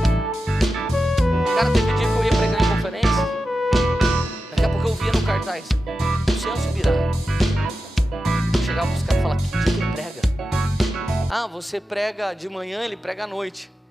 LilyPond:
<<
  \new Staff \with { instrumentName = "Flugelhorn" } { \time 4/4 \key e \dorian \tempo 4 = 106 a'4 r8 cis''8 b'4 a'8 a'8~ | a'4 r8 cis''8 b'4. r8 | r1 | r1 |
r1 | }
  \new Staff \with { instrumentName = "Clean electric guitar" } { \time 4/4 \key e \dorian <g d' e' a'>8 r16 <g d' e' a'>16 r16 <g d' e' a'>8 r8 <g d' fis' b'>16 <g d' fis' b'>8 r16 <g d' fis' b'>16 <g d' e' b'>16 r16 | <g d' e' a'>8 <g d' e' a'>8 r16 <g d' e' a'>8 r8. <g d' fis' b'>8 <g d' fis' b'>8 r8 | <g d' e' b'>8 r16 <g d' e' b'>16 r16 <g d' e' b'>8 r8 <g d' e' b'>16 <g d' e' b'>8 r16 <g d' e' b'>16 <g d' e' cis''>16 r16 | <g d' e' b'>8 r16 <g d' e' b'>16 r16 <g d' e' b'>8 r8 <g d' e' b'>16 <g d' e' b'>8 r16 <g d' e' b'>16 <g d' e' cis''>16 r16 |
<a e' fis' cis''>8 r16 <a e' fis' cis''>16 r16 <a e' fis' cis''>8 r8 <a e' fis' cis''>16 <a e' fis' cis''>8 r16 <a e' fis' cis''>16 <a e' fis' e''>16 r16 | }
  \new Staff \with { instrumentName = "Fingered electric bass" } { \clef bass \time 4/4 \key e \dorian a,,16 r8 g,,16 r8 e,,8 e,8 r16 d,16 g,,8 a,,8 | a,,8 a,,8 r16 a,,8 r8. e,,8 e,,8 r8 | e,,8. g,,16 g,,8 r4 e,,8 r8 dis,,8 | e,,8. g,,16 g,,8 r4 a,,8 b,,8 f,,8 |
fis,,8. a,,16 a,,8 r4 fis,,8 r8 f,,8 | }
  \new DrumStaff \with { instrumentName = "Drums" } \drummode { \time 4/4 <hh bd>8 hho8 <hh bd sn>8 hho8 <hh bd>8 hho8 <hh bd sn>8 hho8 | <cymc bd sn>8 <bd sn>8 r16 <bd sn>8. r8 <bd sn>8 <cymc bd sn>4 | <hh bd>8 hho8 <hh bd sn>8 hho8 <hh bd>8 hho8 <hh bd sn>8 hho8 | <hh bd>8 hho8 <hh bd sn>8 hho8 <hh bd>8 hho8 <hh bd sn>8 hho8 |
<hh bd>8 hho8 <hh bd sn>8 hho8 <hh bd>8 hho8 <hh bd sn>8 hho8 | }
>>